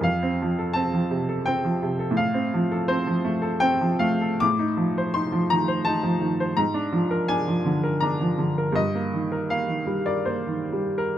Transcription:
X:1
M:3/4
L:1/16
Q:1/4=82
K:F
V:1 name="Grand piano"
f4 a4 g4 | f4 c4 g2 f2 | [K:Bb] d'4 c'2 b2 a4 | b4 _a4 b2 z2 |
e4 f3 d c3 B |]
V:2 name="Grand piano"
F,, C F, A C F, C, A C F, C, A | A,, C F, A C F, A, A C F, A, A | [K:Bb] A,, E F, c E F, E, c E F, E, c | _A,, D F, B D F, D, B D F, D, B |
G,, B, E, B B, E, G, B B, E, G,2 |]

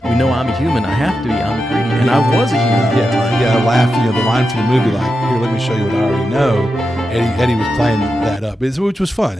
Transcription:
X:1
M:4/4
L:1/16
Q:1/4=145
K:F
V:1 name="Violin"
f3 e f2 a2 b2 a2 f3 g- | g3 g a2 g2 f3 e d4 | g3 f g2 a2 =b2 g2 a2 g2 | a4 g8- g2 z2 |
f3 e f2 a2 b2 a2 f3 z |]
V:2 name="Violin"
A2 A2 A2 A2 A2 A2 A2 A2 | G2 G2 G2 G2 G2 G2 G2 G2 | F2 F2 F2 F2 F2 F2 F2 F2 | E2 E2 E2 E2 E2 E2 E2 E2 |
A2 A2 A2 A2 A2 A2 A2 A2 |]
V:3 name="Viola"
C2 C2 C2 C2 D2 D2 D2 D2 | D2 D2 D2 D2 D2 D2 D2 D2 | D2 D2 D2 D2 D2 D2 D2 D2 | C2 C2 E3 D E2 G2 A2 G2 |
C2 C2 C2 C2 D2 D2 D2 D2 |]
V:4 name="Cello" clef=bass
F,,4 F,,4 D,,4 D,,4 | B,,4 B,,4 B,,4 B,,4 | =B,,4 B,,4 B,,4 B,,4 | C,4 C,4 C,4 C,4 |
F,,4 F,,4 D,,4 D,,4 |]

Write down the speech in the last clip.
We know I'm a human. I have to be. I'm MacReady, and Yeah, I was a human the yeah, whole time. Yeah, I laughed. You know, the line from the movie, like, "Here, let me show you what I already know." Eddie Eddie was playing that up, It's- which was fun.